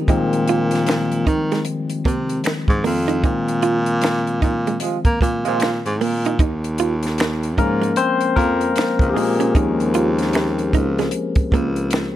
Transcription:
Already playing: tine electric piano D#3 G#3 C4
0.08 baritone saxophone A#2, tine electric piano D#3 G#3 C4, hollow-body jazz guitar D#4, kick, closed hi-hat
0.33 closed hi-hat
0.48 hollow-body jazz guitar F4, closed hi-hat
0.71 snare, closed hi-hat
0.87 finger snap, muted hollow-body jazz guitar stroke, snare, closed hi-hat
1.12 closed hi-hat
1.27 baritone saxophone D#3, hollow-body jazz guitar D#4, kick, closed hi-hat
1.52 hollow-body jazz guitar G#3, snare, closed hi-hat
1.65 closed hi-hat
1.90 closed hi-hat
2.05 baritone saxophone C3, hollow-body jazz guitar A#3, kick, closed hi-hat
2.29 closed hi-hat
2.44 finger snap, muted hollow-body jazz guitar stroke, snare, closed hi-hat
2.68 baritone saxophone G#2, kick, closed hi-hat
2.84 baritone saxophone F2, hollow-body jazz guitar A#3, open hi-hat
3.08 hollow-body jazz guitar D#4, closed hi-hat
3.24 baritone saxophone A#2, tine electric piano D#3 G#3 C4, hollow-body jazz guitar D#4, kick, closed hi-hat
3.48 closed hi-hat
3.62 hollow-body jazz guitar F4, closed hi-hat
3.86 closed hi-hat
4.02 finger snap, muted hollow-body jazz guitar stroke, snare, closed hi-hat
4.27 closed hi-hat
4.42 baritone saxophone A#2, hollow-body jazz guitar D#4, kick, closed hi-hat
4.67 hollow-body jazz guitar G#3, closed hi-hat
4.80 horn section C3 F3 G#3 F4, closed hi-hat
5.05 baritone saxophone A#3, kick, closed hi-hat
5.21 baritone saxophone A#2, hollow-body jazz guitar A#3, kick, closed hi-hat
5.44 baritone saxophone A#2, horn section C3 F3 G#3 F4, closed hi-hat
5.60 finger snap, muted hollow-body jazz guitar stroke, snare, closed hi-hat
5.86 baritone saxophone G#2, closed hi-hat
6.01 baritone saxophone A#2, hollow-body jazz guitar A#3, open hi-hat
6.25 hollow-body jazz guitar D#4, closed hi-hat
6.39 baritone saxophone D#2, hollow-body jazz guitar D#4, kick, closed hi-hat
6.64 closed hi-hat
6.78 hollow-body jazz guitar F4, closed hi-hat
7.03 snare, closed hi-hat
7.18 finger snap, muted hollow-body jazz guitar stroke, snare, closed hi-hat
7.43 closed hi-hat
7.58 baritone saxophone G#2, tine electric piano F3 G#3 A#3 C#4 A#4, hollow-body jazz guitar D#4, kick, closed hi-hat
7.82 hollow-body jazz guitar G#3, closed hi-hat
7.96 tine electric piano C4 C5, closed hi-hat
8.21 closed hi-hat
8.36 baritone saxophone F2, hollow-body jazz guitar A#3, tine electric piano A#3 A#4, kick, closed hi-hat
8.61 closed hi-hat
8.76 finger snap, muted hollow-body jazz guitar stroke, snare, closed hi-hat
8.99 baritone saxophone C#2, kick, closed hi-hat
9.09 tine electric piano G4
9.14 baritone saxophone A#2, tine electric piano G#3 G#4, hollow-body jazz guitar A#3, open hi-hat
9.40 hollow-body jazz guitar C#4, closed hi-hat
9.55 baritone saxophone D#2, tine electric piano F3 G#3 C#4, hollow-body jazz guitar D#4, kick, closed hi-hat
9.80 closed hi-hat
9.94 hollow-body jazz guitar F4, closed hi-hat
10.18 snare, closed hi-hat
10.33 finger snap, muted hollow-body jazz guitar stroke, snare, closed hi-hat
10.59 closed hi-hat
10.73 baritone saxophone C#2, hollow-body jazz guitar D#4, kick, closed hi-hat
10.99 hollow-body jazz guitar G#3, snare, closed hi-hat
11.11 closed hi-hat
11.35 kick, closed hi-hat
11.52 baritone saxophone C#2, hollow-body jazz guitar A#3, kick, closed hi-hat
11.76 closed hi-hat
11.91 finger snap, muted hollow-body jazz guitar stroke, snare, closed hi-hat

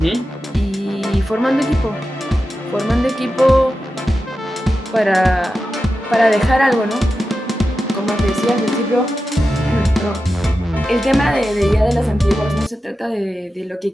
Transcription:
Already playing: wobble bass D2, string section D3 F3 C4 E5, riser
0.15 closed hi-hat
0.44 closed hi-hat
0.55 kick, snare
0.74 closed hi-hat
0.84 wobble bass G2
1.03 wobble bass F2, horn section C4 E4 F4 A4, cross-stick, closed hi-hat
1.14 kick, snare
1.33 horn section C4 E4 F4 A4
1.43 wobble bass D2, trumpet C5
1.62 closed hi-hat
1.72 kick, snare
1.91 horn section C4 E4 F4 D5
2.02 cross-stick
2.20 wobble bass D2, trumpet D5, closed hi-hat
2.31 kick, snare
2.50 closed hi-hat
2.79 trumpet D5, closed hi-hat
2.90 wobble bass A1, kick, snare
3.09 closed hi-hat
3.20 wobble bass G2
3.38 wobble bass F2, horn section C4 E4 F4 A4, cross-stick, closed hi-hat
3.49 wobble bass D2, kick, snare
3.97 horn section C4 E4 F4 A4, cross-stick, closed hi-hat
4.08 wobble bass D2, kick, snare
4.26 trumpet C5
4.37 wobble bass F2, trumpet A4
4.56 closed hi-hat
4.66 wobble bass A#1, string section A3 A#3 D4, kick, snare
4.86 closed hi-hat
4.96 snare
5.15 closed hi-hat
5.25 kick, snare
5.44 closed hi-hat
5.55 wobble bass D2, snare
5.73 wobble bass D2, horn section C4 D4 F4 A4, closed hi-hat
5.84 kick, snare
6.03 horn section C4 D4 F4 A4
6.13 wobble bass A#1, trumpet C5, snare
6.33 closed hi-hat
6.43 kick, snare
6.62 horn section C4 D4 F4 C5
6.72 snare
6.90 wobble bass A#1, trumpet D5, closed hi-hat
6.96 closed hi-hat
7.02 kick, snare, closed hi-hat
7.11 closed hi-hat
7.20 snare, closed hi-hat
7.31 trumpet C5, snare
7.49 trumpet C5, snare, closed hi-hat
7.60 wobble bass F2, kick, snare
7.79 snare, closed hi-hat
7.90 wobble bass D2, snare
8.08 wobble bass D2, horn section C4 D4 F4 A4, trumpet D5, snare, closed hi-hat
8.19 wobble bass F2, kick, snare, swell
8.28 snare
8.38 wobble bass A#1, snare
8.43 snare
8.49 snare
8.58 snare
8.68 horn section C4 D4 F4 A4, snare, closed hi-hat
8.73 snare
9.08 closed hi-hat
9.17 closed hi-hat
9.27 closed hi-hat
9.32 closed hi-hat
9.33 closed hi-hat
9.35 wobble bass D2, horn section C4 E4 F4 A4, kick, closed hi-hat, crash, sub drop
9.56 closed hi-hat
9.85 kick, closed hi-hat
9.96 snare
10.15 closed hi-hat
10.25 wobble bass F2, open hi-hat
10.44 horn section C4 E4 F4 A4, kick, cross-stick, closed hi-hat
10.46 cross-stick
10.49 cross-stick
10.51 cross-stick
10.53 cross-stick
10.74 horn section C4 E4 F4 A4
10.84 trumpet C5, cross-stick
11.03 closed hi-hat
11.14 wobble bass C2, snare
11.33 horn section C4 E4 F4 D5
11.43 cross-stick, open hi-hat
11.62 wobble bass D2, trumpet D5, closed hi-hat
11.72 kick
11.91 closed hi-hat
12.20 wobble bass D2, trumpet D5, kick, closed hi-hat
12.31 snare
12.50 closed hi-hat
12.57 closed hi-hat, open hi-hat

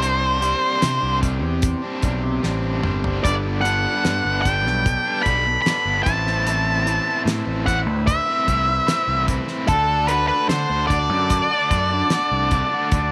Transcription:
Already playing: fingered electric bass C2, transistor combo organ G4 C5 D5, lead electric guitar C5
0.00 overdriven electric guitar C3 G3 C4 D4, closed hi-hat
0.40 overdriven electric guitar C3 G3 C4 D4, closed hi-hat
0.80 overdriven electric guitar C3 G3 C4 D4, fingered electric bass C3, snare, closed hi-hat
1.03 fingered electric bass C2
1.21 overdriven electric guitar C3 G3 C4 D4, kick, closed hi-hat
1.43 fingered electric bass E2, muted overdriven electric guitar stroke
1.62 kick, closed hi-hat
1.82 overdriven electric guitar G3 C4 D4
2.02 fingered electric bass B1, overdriven electric guitar C3 G3 C4 D4, kick, closed hi-hat
2.22 muted overdriven electric guitar stroke
2.43 fingered electric bass A1, overdriven electric guitar C3 G3 C4 D4, snare
2.83 fingered electric bass G1, overdriven electric guitar C3 G3 C4 D4, mid tom
3.04 overdriven electric guitar G3 C4 D4, floor tom
3.23 fingered electric bass G1, overdriven electric guitar G2 D3 G3, transistor combo organ A4 B4, lead electric guitar D5, kick, closed hi-hat
3.28 overdriven electric guitar B3 D4
3.61 overdriven electric guitar D3 G3, lead electric guitar F#5, closed hi-hat
3.66 overdriven electric guitar B3 D4
4.04 overdriven electric guitar G2 D3 G3 B3 D4, fingered electric bass G2, snare, closed hi-hat
4.25 fingered electric bass G1
4.42 overdriven electric guitar D3 G3, lead electric guitar G5, kick, closed hi-hat
4.47 overdriven electric guitar B3 D4
4.66 fingered electric bass B1, muted overdriven electric guitar stroke, snare
4.86 kick, closed hi-hat
5.05 overdriven electric guitar G3 B3 D4
5.23 fingered electric bass B1, overdriven electric guitar D3, lead electric guitar B5, kick, closed hi-hat
5.27 overdriven electric guitar G3 B3 D4
5.47 muted overdriven electric guitar stroke
5.62 overdriven electric guitar G2, lead electric guitar B5
5.66 overdriven electric guitar D3 G3 B3 D4, snare, closed hi-hat
5.85 fingered electric bass G1
6.03 fingered electric bass A1, overdriven electric guitar A2 E3, transistor combo organ C5 E5 A5, lead electric guitar A5, kick, closed hi-hat
6.08 overdriven electric guitar A3 C4 E4
6.27 overdriven electric guitar A3 C4 E4, snare
6.46 overdriven electric guitar A2 E3 A3 C4 E4, closed hi-hat
6.86 overdriven electric guitar E3 A3 C4 E4, closed hi-hat
7.25 fingered electric bass A2, overdriven electric guitar A2 E3 A3 C4 E4, snare, closed hi-hat
7.47 fingered electric bass A1
7.66 overdriven electric guitar E3 A3 C4 E4, lead electric guitar F#5, transistor combo organ B5, kick, closed hi-hat
7.86 fingered electric bass D2, muted overdriven electric guitar stroke
8.07 lead electric guitar E5, kick, closed hi-hat
8.26 overdriven electric guitar A3 C4 E4
8.47 fingered electric bass C2, overdriven electric guitar E3 A3 C4 E4, kick, closed hi-hat
8.67 muted overdriven electric guitar stroke
8.87 overdriven electric guitar A2 E3 A3 C4 E4, snare, closed hi-hat
9.07 fingered electric bass C2
9.28 overdriven electric guitar E3 A3 C4 E4, kick, closed hi-hat
9.48 overdriven electric guitar A3 C4 E4, snare
9.68 fingered electric bass D2, overdriven electric guitar D3 A3 D4 F#4, lead electric guitar A4, transistor combo organ A4 D5 F#5 A5, kick, closed hi-hat
10.07 overdriven electric guitar D3 A3 D4, lead electric guitar B4, closed hi-hat
10.12 overdriven electric guitar F#4
10.28 lead electric guitar B4
10.49 fingered electric bass D3, overdriven electric guitar D3 A3 D4 F#4, lead electric guitar C5, snare, closed hi-hat
10.70 fingered electric bass D2
10.87 overdriven electric guitar D3 A3, lead electric guitar D5, kick, closed hi-hat
10.92 overdriven electric guitar D4 F#4
11.09 fingered electric bass F#2, muted overdriven electric guitar stroke
11.30 kick, closed hi-hat
11.50 overdriven electric guitar A3 D4 F#4
11.71 fingered electric bass F#2, overdriven electric guitar D3 A3 D4 F#4, kick, closed hi-hat
11.91 muted overdriven electric guitar stroke
12.10 overdriven electric guitar D3 A3 D4, snare, closed hi-hat
12.14 overdriven electric guitar F#4
12.31 fingered electric bass C2
12.51 overdriven electric guitar D3 A3, kick, closed hi-hat
12.55 overdriven electric guitar D4 F#4
12.74 overdriven electric guitar A3 D4 F#4
12.92 fingered electric bass D2, overdriven electric guitar D3 A3 D4, kick, closed hi-hat
12.96 overdriven electric guitar F#4

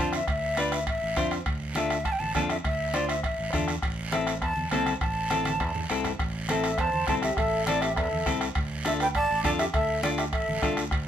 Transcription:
0.00 fingered electric bass F2, clean electric guitar D4 F4 C5, flute A5
0.13 flute E5, bombo rim, high conga, high timbale, short guiro
0.28 fingered electric bass D2, flute E5, bombo low, bombo rim, high conga, high timbale, long guiro
0.57 clean electric guitar D4 F4 B4, flute D5, bombo rim, high conga, high timbale, short guiro
0.72 flute E5, bombo rim, high timbale, short guiro
0.87 fingered electric bass A1, flute E5, bombo low, bombo rim, high conga, high timbale, long guiro
1.02 fingered electric bass A1
1.16 fingered electric bass F2, clean electric guitar D4 F4 C5, bombo low, bombo rim, high conga, high timbale, short guiro
1.31 bombo rim, high timbale, short guiro
1.46 fingered electric bass D2, bombo low, bombo rim, high conga, high timbale, long guiro
1.75 clean electric guitar D4 F4 A4, flute E5, bombo rim, high conga, high timbale, short guiro
1.90 bombo rim, high timbale, short guiro
2.05 fingered electric bass A1, flute A5, bombo low, bombo rim, high conga, high timbale, long guiro
2.12 flute G5
2.19 fingered electric bass A1, flute A5, high conga
2.35 fingered electric bass F2, clean electric guitar D4 F4 A4, flute A5, bombo low, bombo rim, high conga, high timbale, low timbale, short guiro
2.49 flute E5, bombo rim, high timbale, short guiro
2.64 fingered electric bass D2, flute E5, bombo low, bombo rim, high conga, high timbale, long guiro
2.94 clean electric guitar D4 F4 C5, flute D5, bombo rim, high conga, high timbale, short guiro
3.09 flute E5, bombo rim, high timbale, short guiro
3.23 fingered electric bass A1, flute E5, bombo low, bombo rim, high conga, high timbale, long guiro
3.39 fingered electric bass A1
3.53 fingered electric bass E2, clean electric guitar D4 F4 A4, bombo low, bombo rim, high conga, high timbale, short guiro
3.68 bombo rim, high timbale, short guiro
3.82 fingered electric bass A1, bombo low, bombo rim, high conga, high timbale, long guiro
4.12 clean electric guitar C4 E4 A4, flute E5, bombo rim, high conga, high timbale, short guiro
4.27 bombo rim, high timbale, short guiro
4.41 fingered electric bass E2, flute A5, bombo low, bombo rim, high conga, high timbale, long guiro
4.57 fingered electric bass E2, high conga
4.71 fingered electric bass C2, clean electric guitar C4 E4 A4, flute A5, bombo rim, high conga, high timbale, low timbale, short guiro
4.86 bombo rim, high conga, high timbale, short guiro
5.01 fingered electric bass A1, flute A5, bombo low, bombo rim, high conga, high timbale, long guiro
5.30 clean electric guitar C4 E4 A4, bombo rim, high conga, high timbale, short guiro
5.45 bombo rim, high conga, high timbale, short guiro
5.60 fingered electric bass E2, bombo low, bombo rim, high timbale, long guiro
5.75 fingered electric bass E2, low conga
5.90 fingered electric bass C2, clean electric guitar C4 E4 A4, bombo rim, high timbale, short guiro
6.04 bombo rim, low conga, high timbale, short guiro
6.19 fingered electric bass A1, bombo low, bombo rim, high conga, high timbale, long guiro
6.49 clean electric guitar C4 E4 A4, accordion A4, flute E5, bombo rim, high conga, high timbale, short guiro
6.63 bombo rim, high timbale, short guiro
6.78 fingered electric bass E2, accordion C5, flute A5, bombo low, bombo rim, high conga, high timbale, long guiro
6.93 fingered electric bass E2, high conga
7.07 fingered electric bass C2, clean electric guitar C4 E4 A4, accordion C5, flute A5, bombo low, bombo rim, high conga, high timbale, short guiro
7.22 accordion G4, flute E5, bombo rim, high conga, high timbale, short guiro
7.37 fingered electric bass A1, accordion A4, flute E5, bombo low, bombo rim, high conga, high timbale, long guiro
7.67 clean electric guitar C4 E4 A4, accordion A4, flute D5, bombo rim, high conga, high timbale, short guiro
7.81 accordion G4, flute E5, bombo rim, high timbale, short guiro
7.96 fingered electric bass E2, accordion A4, flute E5, bombo low, bombo rim, high conga, high timbale, long guiro
8.11 fingered electric bass E2, high conga
8.26 fingered electric bass C2, clean electric guitar C4 E4 A4, bombo low, bombo rim, high conga, high timbale, short guiro
8.41 bombo rim, high timbale, short guiro
8.55 fingered electric bass D2, bombo low, bombo rim, high conga, high timbale, long guiro
8.85 clean electric guitar D4 F4 A4, accordion A4, flute E5, bombo rim, high conga, high timbale, short guiro
9.00 accordion B4, flute G5, bombo rim, high timbale, short guiro
9.15 fingered electric bass A1, accordion D5, flute A5, bombo low, bombo rim, high conga, high timbale, long guiro
9.31 fingered electric bass A1
9.44 fingered electric bass F2, clean electric guitar D4 F4 A4, accordion D5, flute A5, bombo low, bombo rim, high conga, high timbale, short guiro
9.59 accordion G4, flute E5, bombo rim, high timbale, short guiro
9.73 fingered electric bass D2, accordion A4, flute E5, bombo low, bombo rim, high conga, high timbale, long guiro
10.03 clean electric guitar D4 F4 A4, accordion F4, flute D5, bombo rim, high conga, high timbale, short guiro
10.18 accordion G4, flute E5, bombo rim, high timbale, short guiro
10.32 fingered electric bass A1, accordion A4, flute E5, bombo low, bombo rim, high conga, high timbale, long guiro
10.48 fingered electric bass A1, high conga
10.62 fingered electric bass C2, clean electric guitar D4 F4 A4, bombo low, bombo rim, high conga, high timbale, short guiro
10.77 fingered electric bass D2, bombo rim, high timbale, short guiro
10.91 fingered electric bass D2, bombo low, bombo rim, high conga, high timbale, long guiro

